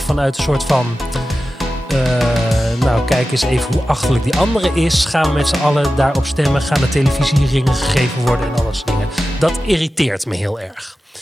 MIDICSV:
0, 0, Header, 1, 4, 480
1, 0, Start_track
1, 0, Tempo, 606061
1, 70, Time_signature, 4, 2, 24, 8
1, 7724, End_track
2, 0, Start_track
2, 0, Title_t, "Synth pluck"
2, 0, Program_c, 0, 84
2, 0, Note_on_c, 0, 59, 90
2, 0, Note_on_c, 0, 64, 83
2, 0, Note_on_c, 0, 68, 85
2, 0, Note_on_c, 0, 71, 99
2, 215, Note_off_c, 0, 59, 0
2, 215, Note_off_c, 0, 64, 0
2, 215, Note_off_c, 0, 68, 0
2, 215, Note_off_c, 0, 71, 0
2, 311, Note_on_c, 0, 64, 80
2, 311, Note_on_c, 0, 68, 80
2, 311, Note_on_c, 0, 71, 96
2, 312, Note_on_c, 0, 59, 88
2, 388, Note_off_c, 0, 59, 0
2, 388, Note_off_c, 0, 64, 0
2, 388, Note_off_c, 0, 68, 0
2, 388, Note_off_c, 0, 71, 0
2, 432, Note_on_c, 0, 59, 81
2, 432, Note_on_c, 0, 64, 76
2, 432, Note_on_c, 0, 68, 75
2, 432, Note_on_c, 0, 71, 90
2, 585, Note_off_c, 0, 59, 0
2, 585, Note_off_c, 0, 64, 0
2, 585, Note_off_c, 0, 68, 0
2, 585, Note_off_c, 0, 71, 0
2, 792, Note_on_c, 0, 64, 82
2, 793, Note_on_c, 0, 59, 85
2, 793, Note_on_c, 0, 68, 80
2, 793, Note_on_c, 0, 71, 93
2, 868, Note_off_c, 0, 59, 0
2, 868, Note_off_c, 0, 64, 0
2, 869, Note_off_c, 0, 68, 0
2, 869, Note_off_c, 0, 71, 0
2, 913, Note_on_c, 0, 59, 83
2, 913, Note_on_c, 0, 64, 72
2, 913, Note_on_c, 0, 68, 72
2, 913, Note_on_c, 0, 71, 86
2, 1065, Note_off_c, 0, 64, 0
2, 1065, Note_off_c, 0, 68, 0
2, 1065, Note_off_c, 0, 71, 0
2, 1066, Note_off_c, 0, 59, 0
2, 1271, Note_on_c, 0, 71, 98
2, 1272, Note_on_c, 0, 59, 86
2, 1272, Note_on_c, 0, 64, 80
2, 1272, Note_on_c, 0, 68, 79
2, 1424, Note_off_c, 0, 71, 0
2, 1425, Note_off_c, 0, 59, 0
2, 1425, Note_off_c, 0, 64, 0
2, 1425, Note_off_c, 0, 68, 0
2, 1752, Note_on_c, 0, 59, 88
2, 1752, Note_on_c, 0, 64, 81
2, 1752, Note_on_c, 0, 68, 80
2, 1752, Note_on_c, 0, 73, 98
2, 1905, Note_off_c, 0, 59, 0
2, 1905, Note_off_c, 0, 64, 0
2, 1905, Note_off_c, 0, 68, 0
2, 1905, Note_off_c, 0, 73, 0
2, 2231, Note_on_c, 0, 71, 95
2, 2232, Note_on_c, 0, 59, 89
2, 2232, Note_on_c, 0, 63, 83
2, 2232, Note_on_c, 0, 66, 82
2, 2308, Note_off_c, 0, 59, 0
2, 2308, Note_off_c, 0, 63, 0
2, 2308, Note_off_c, 0, 66, 0
2, 2308, Note_off_c, 0, 71, 0
2, 2352, Note_on_c, 0, 59, 80
2, 2352, Note_on_c, 0, 66, 73
2, 2352, Note_on_c, 0, 71, 89
2, 2353, Note_on_c, 0, 63, 76
2, 2505, Note_off_c, 0, 59, 0
2, 2505, Note_off_c, 0, 63, 0
2, 2505, Note_off_c, 0, 66, 0
2, 2505, Note_off_c, 0, 71, 0
2, 2711, Note_on_c, 0, 59, 88
2, 2711, Note_on_c, 0, 63, 81
2, 2711, Note_on_c, 0, 66, 83
2, 2712, Note_on_c, 0, 68, 100
2, 2788, Note_off_c, 0, 59, 0
2, 2788, Note_off_c, 0, 63, 0
2, 2788, Note_off_c, 0, 66, 0
2, 2788, Note_off_c, 0, 68, 0
2, 2831, Note_on_c, 0, 59, 83
2, 2831, Note_on_c, 0, 66, 75
2, 2831, Note_on_c, 0, 71, 88
2, 2832, Note_on_c, 0, 63, 74
2, 2984, Note_off_c, 0, 59, 0
2, 2985, Note_off_c, 0, 63, 0
2, 2985, Note_off_c, 0, 66, 0
2, 2985, Note_off_c, 0, 71, 0
2, 3191, Note_on_c, 0, 71, 99
2, 3192, Note_on_c, 0, 59, 90
2, 3192, Note_on_c, 0, 63, 83
2, 3192, Note_on_c, 0, 66, 80
2, 3345, Note_off_c, 0, 59, 0
2, 3345, Note_off_c, 0, 63, 0
2, 3345, Note_off_c, 0, 66, 0
2, 3345, Note_off_c, 0, 71, 0
2, 3671, Note_on_c, 0, 61, 92
2, 3671, Note_on_c, 0, 64, 88
2, 3671, Note_on_c, 0, 73, 104
2, 3672, Note_on_c, 0, 68, 86
2, 4055, Note_off_c, 0, 61, 0
2, 4055, Note_off_c, 0, 64, 0
2, 4055, Note_off_c, 0, 68, 0
2, 4055, Note_off_c, 0, 73, 0
2, 4152, Note_on_c, 0, 61, 92
2, 4152, Note_on_c, 0, 64, 82
2, 4152, Note_on_c, 0, 68, 80
2, 4152, Note_on_c, 0, 73, 98
2, 4228, Note_off_c, 0, 61, 0
2, 4228, Note_off_c, 0, 64, 0
2, 4228, Note_off_c, 0, 68, 0
2, 4228, Note_off_c, 0, 73, 0
2, 4272, Note_on_c, 0, 61, 85
2, 4272, Note_on_c, 0, 64, 77
2, 4272, Note_on_c, 0, 68, 78
2, 4272, Note_on_c, 0, 73, 92
2, 4425, Note_off_c, 0, 61, 0
2, 4425, Note_off_c, 0, 64, 0
2, 4425, Note_off_c, 0, 68, 0
2, 4425, Note_off_c, 0, 73, 0
2, 4629, Note_on_c, 0, 64, 83
2, 4630, Note_on_c, 0, 61, 92
2, 4630, Note_on_c, 0, 68, 81
2, 4630, Note_on_c, 0, 73, 95
2, 4707, Note_off_c, 0, 61, 0
2, 4707, Note_off_c, 0, 64, 0
2, 4707, Note_off_c, 0, 68, 0
2, 4707, Note_off_c, 0, 73, 0
2, 4751, Note_on_c, 0, 68, 72
2, 4751, Note_on_c, 0, 73, 90
2, 4752, Note_on_c, 0, 61, 81
2, 4752, Note_on_c, 0, 64, 75
2, 4904, Note_off_c, 0, 73, 0
2, 4905, Note_off_c, 0, 61, 0
2, 4905, Note_off_c, 0, 64, 0
2, 4905, Note_off_c, 0, 68, 0
2, 5112, Note_on_c, 0, 68, 80
2, 5113, Note_on_c, 0, 61, 88
2, 5113, Note_on_c, 0, 64, 83
2, 5113, Note_on_c, 0, 73, 98
2, 5265, Note_off_c, 0, 61, 0
2, 5265, Note_off_c, 0, 64, 0
2, 5265, Note_off_c, 0, 68, 0
2, 5265, Note_off_c, 0, 73, 0
2, 5590, Note_on_c, 0, 61, 86
2, 5590, Note_on_c, 0, 64, 81
2, 5590, Note_on_c, 0, 68, 78
2, 5590, Note_on_c, 0, 73, 100
2, 5667, Note_off_c, 0, 61, 0
2, 5667, Note_off_c, 0, 64, 0
2, 5667, Note_off_c, 0, 68, 0
2, 5667, Note_off_c, 0, 73, 0
2, 5712, Note_on_c, 0, 64, 73
2, 5712, Note_on_c, 0, 68, 73
2, 5712, Note_on_c, 0, 73, 90
2, 5713, Note_on_c, 0, 61, 80
2, 5831, Note_off_c, 0, 61, 0
2, 5831, Note_off_c, 0, 64, 0
2, 5831, Note_off_c, 0, 68, 0
2, 5831, Note_off_c, 0, 73, 0
2, 6071, Note_on_c, 0, 73, 98
2, 6072, Note_on_c, 0, 61, 89
2, 6072, Note_on_c, 0, 66, 81
2, 6072, Note_on_c, 0, 69, 81
2, 6148, Note_off_c, 0, 61, 0
2, 6148, Note_off_c, 0, 66, 0
2, 6148, Note_off_c, 0, 69, 0
2, 6148, Note_off_c, 0, 73, 0
2, 6192, Note_on_c, 0, 61, 83
2, 6192, Note_on_c, 0, 66, 75
2, 6192, Note_on_c, 0, 69, 74
2, 6193, Note_on_c, 0, 71, 90
2, 6345, Note_off_c, 0, 61, 0
2, 6345, Note_off_c, 0, 66, 0
2, 6345, Note_off_c, 0, 69, 0
2, 6345, Note_off_c, 0, 71, 0
2, 6550, Note_on_c, 0, 61, 91
2, 6550, Note_on_c, 0, 66, 85
2, 6550, Note_on_c, 0, 69, 81
2, 6550, Note_on_c, 0, 73, 99
2, 6627, Note_off_c, 0, 61, 0
2, 6627, Note_off_c, 0, 66, 0
2, 6627, Note_off_c, 0, 69, 0
2, 6627, Note_off_c, 0, 73, 0
2, 6669, Note_on_c, 0, 61, 81
2, 6670, Note_on_c, 0, 66, 77
2, 6670, Note_on_c, 0, 69, 75
2, 6670, Note_on_c, 0, 73, 88
2, 6824, Note_off_c, 0, 61, 0
2, 6824, Note_off_c, 0, 66, 0
2, 6824, Note_off_c, 0, 69, 0
2, 6824, Note_off_c, 0, 73, 0
2, 7031, Note_on_c, 0, 61, 89
2, 7031, Note_on_c, 0, 66, 80
2, 7031, Note_on_c, 0, 69, 83
2, 7031, Note_on_c, 0, 71, 98
2, 7184, Note_off_c, 0, 61, 0
2, 7184, Note_off_c, 0, 66, 0
2, 7184, Note_off_c, 0, 69, 0
2, 7184, Note_off_c, 0, 71, 0
2, 7511, Note_on_c, 0, 59, 94
2, 7511, Note_on_c, 0, 64, 84
2, 7511, Note_on_c, 0, 68, 88
2, 7511, Note_on_c, 0, 71, 101
2, 7724, Note_off_c, 0, 59, 0
2, 7724, Note_off_c, 0, 64, 0
2, 7724, Note_off_c, 0, 68, 0
2, 7724, Note_off_c, 0, 71, 0
2, 7724, End_track
3, 0, Start_track
3, 0, Title_t, "Analog synth bass"
3, 0, Program_c, 1, 38
3, 0, Note_on_c, 1, 28, 102
3, 167, Note_off_c, 1, 28, 0
3, 311, Note_on_c, 1, 28, 96
3, 563, Note_off_c, 1, 28, 0
3, 790, Note_on_c, 1, 28, 101
3, 958, Note_off_c, 1, 28, 0
3, 1031, Note_on_c, 1, 28, 115
3, 1199, Note_off_c, 1, 28, 0
3, 1270, Note_on_c, 1, 28, 99
3, 1438, Note_off_c, 1, 28, 0
3, 1510, Note_on_c, 1, 28, 109
3, 1678, Note_off_c, 1, 28, 0
3, 1750, Note_on_c, 1, 33, 97
3, 1918, Note_off_c, 1, 33, 0
3, 1990, Note_on_c, 1, 35, 105
3, 2158, Note_off_c, 1, 35, 0
3, 2230, Note_on_c, 1, 35, 98
3, 2482, Note_off_c, 1, 35, 0
3, 2712, Note_on_c, 1, 35, 104
3, 2879, Note_off_c, 1, 35, 0
3, 2952, Note_on_c, 1, 35, 110
3, 3119, Note_off_c, 1, 35, 0
3, 3191, Note_on_c, 1, 35, 104
3, 3359, Note_off_c, 1, 35, 0
3, 3431, Note_on_c, 1, 35, 109
3, 3599, Note_off_c, 1, 35, 0
3, 3672, Note_on_c, 1, 37, 104
3, 4007, Note_off_c, 1, 37, 0
3, 4152, Note_on_c, 1, 37, 102
3, 4403, Note_off_c, 1, 37, 0
3, 4631, Note_on_c, 1, 37, 99
3, 4798, Note_off_c, 1, 37, 0
3, 4872, Note_on_c, 1, 37, 99
3, 5039, Note_off_c, 1, 37, 0
3, 5109, Note_on_c, 1, 37, 106
3, 5277, Note_off_c, 1, 37, 0
3, 5353, Note_on_c, 1, 37, 109
3, 5520, Note_off_c, 1, 37, 0
3, 5589, Note_on_c, 1, 28, 92
3, 5757, Note_off_c, 1, 28, 0
3, 5831, Note_on_c, 1, 30, 104
3, 5999, Note_off_c, 1, 30, 0
3, 6072, Note_on_c, 1, 30, 93
3, 6323, Note_off_c, 1, 30, 0
3, 6552, Note_on_c, 1, 30, 93
3, 6719, Note_off_c, 1, 30, 0
3, 6792, Note_on_c, 1, 30, 113
3, 6960, Note_off_c, 1, 30, 0
3, 7031, Note_on_c, 1, 30, 98
3, 7199, Note_off_c, 1, 30, 0
3, 7271, Note_on_c, 1, 30, 111
3, 7438, Note_off_c, 1, 30, 0
3, 7511, Note_on_c, 1, 28, 98
3, 7724, Note_off_c, 1, 28, 0
3, 7724, End_track
4, 0, Start_track
4, 0, Title_t, "Drums"
4, 69, Note_on_c, 9, 42, 76
4, 70, Note_on_c, 9, 36, 108
4, 149, Note_off_c, 9, 36, 0
4, 149, Note_off_c, 9, 42, 0
4, 310, Note_on_c, 9, 36, 90
4, 312, Note_on_c, 9, 42, 72
4, 390, Note_off_c, 9, 36, 0
4, 391, Note_off_c, 9, 42, 0
4, 550, Note_on_c, 9, 42, 77
4, 551, Note_on_c, 9, 38, 115
4, 629, Note_off_c, 9, 42, 0
4, 630, Note_off_c, 9, 38, 0
4, 789, Note_on_c, 9, 42, 92
4, 869, Note_off_c, 9, 42, 0
4, 908, Note_on_c, 9, 47, 93
4, 988, Note_off_c, 9, 47, 0
4, 1030, Note_on_c, 9, 38, 57
4, 1031, Note_on_c, 9, 36, 94
4, 1031, Note_on_c, 9, 42, 68
4, 1109, Note_off_c, 9, 38, 0
4, 1110, Note_off_c, 9, 36, 0
4, 1110, Note_off_c, 9, 42, 0
4, 1270, Note_on_c, 9, 38, 74
4, 1270, Note_on_c, 9, 42, 81
4, 1349, Note_off_c, 9, 38, 0
4, 1349, Note_off_c, 9, 42, 0
4, 1510, Note_on_c, 9, 38, 90
4, 1511, Note_on_c, 9, 42, 79
4, 1589, Note_off_c, 9, 38, 0
4, 1590, Note_off_c, 9, 42, 0
4, 1630, Note_on_c, 9, 38, 78
4, 1710, Note_off_c, 9, 38, 0
4, 1751, Note_on_c, 9, 38, 106
4, 1751, Note_on_c, 9, 42, 67
4, 1830, Note_off_c, 9, 38, 0
4, 1830, Note_off_c, 9, 42, 0
4, 1871, Note_on_c, 9, 38, 87
4, 1950, Note_off_c, 9, 38, 0
4, 1990, Note_on_c, 9, 36, 116
4, 1990, Note_on_c, 9, 42, 80
4, 1990, Note_on_c, 9, 49, 105
4, 2070, Note_off_c, 9, 36, 0
4, 2070, Note_off_c, 9, 42, 0
4, 2070, Note_off_c, 9, 49, 0
4, 2231, Note_on_c, 9, 36, 95
4, 2232, Note_on_c, 9, 42, 76
4, 2310, Note_off_c, 9, 36, 0
4, 2311, Note_off_c, 9, 42, 0
4, 2469, Note_on_c, 9, 42, 78
4, 2471, Note_on_c, 9, 38, 117
4, 2549, Note_off_c, 9, 42, 0
4, 2550, Note_off_c, 9, 38, 0
4, 2710, Note_on_c, 9, 42, 95
4, 2789, Note_off_c, 9, 42, 0
4, 2952, Note_on_c, 9, 36, 99
4, 2952, Note_on_c, 9, 42, 71
4, 3031, Note_off_c, 9, 36, 0
4, 3031, Note_off_c, 9, 42, 0
4, 3191, Note_on_c, 9, 42, 84
4, 3191, Note_on_c, 9, 45, 100
4, 3191, Note_on_c, 9, 56, 72
4, 3270, Note_off_c, 9, 45, 0
4, 3270, Note_off_c, 9, 56, 0
4, 3271, Note_off_c, 9, 42, 0
4, 3431, Note_on_c, 9, 38, 121
4, 3432, Note_on_c, 9, 42, 85
4, 3510, Note_off_c, 9, 38, 0
4, 3511, Note_off_c, 9, 42, 0
4, 3672, Note_on_c, 9, 42, 69
4, 3751, Note_off_c, 9, 42, 0
4, 3911, Note_on_c, 9, 36, 111
4, 3911, Note_on_c, 9, 42, 80
4, 3990, Note_off_c, 9, 36, 0
4, 3990, Note_off_c, 9, 42, 0
4, 4153, Note_on_c, 9, 42, 76
4, 4233, Note_off_c, 9, 42, 0
4, 4391, Note_on_c, 9, 42, 76
4, 4392, Note_on_c, 9, 38, 114
4, 4470, Note_off_c, 9, 42, 0
4, 4471, Note_off_c, 9, 38, 0
4, 4630, Note_on_c, 9, 42, 98
4, 4709, Note_off_c, 9, 42, 0
4, 4872, Note_on_c, 9, 36, 101
4, 4872, Note_on_c, 9, 42, 73
4, 4951, Note_off_c, 9, 36, 0
4, 4951, Note_off_c, 9, 42, 0
4, 5109, Note_on_c, 9, 36, 99
4, 5111, Note_on_c, 9, 42, 83
4, 5111, Note_on_c, 9, 45, 98
4, 5111, Note_on_c, 9, 56, 70
4, 5189, Note_off_c, 9, 36, 0
4, 5190, Note_off_c, 9, 45, 0
4, 5190, Note_off_c, 9, 56, 0
4, 5191, Note_off_c, 9, 42, 0
4, 5351, Note_on_c, 9, 38, 122
4, 5352, Note_on_c, 9, 42, 82
4, 5430, Note_off_c, 9, 38, 0
4, 5431, Note_off_c, 9, 42, 0
4, 5590, Note_on_c, 9, 36, 103
4, 5592, Note_on_c, 9, 42, 70
4, 5669, Note_off_c, 9, 36, 0
4, 5671, Note_off_c, 9, 42, 0
4, 5831, Note_on_c, 9, 36, 114
4, 5831, Note_on_c, 9, 42, 83
4, 5910, Note_off_c, 9, 36, 0
4, 5910, Note_off_c, 9, 42, 0
4, 6071, Note_on_c, 9, 36, 95
4, 6073, Note_on_c, 9, 42, 73
4, 6151, Note_off_c, 9, 36, 0
4, 6152, Note_off_c, 9, 42, 0
4, 6310, Note_on_c, 9, 42, 80
4, 6311, Note_on_c, 9, 38, 118
4, 6389, Note_off_c, 9, 42, 0
4, 6391, Note_off_c, 9, 38, 0
4, 6551, Note_on_c, 9, 42, 97
4, 6630, Note_off_c, 9, 42, 0
4, 6792, Note_on_c, 9, 36, 99
4, 6792, Note_on_c, 9, 42, 72
4, 6871, Note_off_c, 9, 36, 0
4, 6871, Note_off_c, 9, 42, 0
4, 7031, Note_on_c, 9, 42, 86
4, 7031, Note_on_c, 9, 45, 99
4, 7031, Note_on_c, 9, 56, 70
4, 7110, Note_off_c, 9, 45, 0
4, 7110, Note_off_c, 9, 56, 0
4, 7111, Note_off_c, 9, 42, 0
4, 7270, Note_on_c, 9, 38, 121
4, 7272, Note_on_c, 9, 42, 85
4, 7350, Note_off_c, 9, 38, 0
4, 7351, Note_off_c, 9, 42, 0
4, 7511, Note_on_c, 9, 42, 70
4, 7591, Note_off_c, 9, 42, 0
4, 7724, End_track
0, 0, End_of_file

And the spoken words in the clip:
Vanuit een soort van... eh, nou, kijk eens even hoe achterlijk die andere is. Gaan we met z'n allen daarop stemmen? Gaan de televisieringen gegeven worden en al dat soort dingen? Dat irriteert me heel erg.